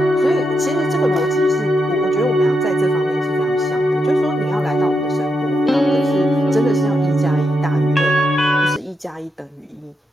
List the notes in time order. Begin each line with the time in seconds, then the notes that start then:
Already playing: D3 C#4 E4 F#4 B5
5.68 C#4
7.97 C#5
8.38 B4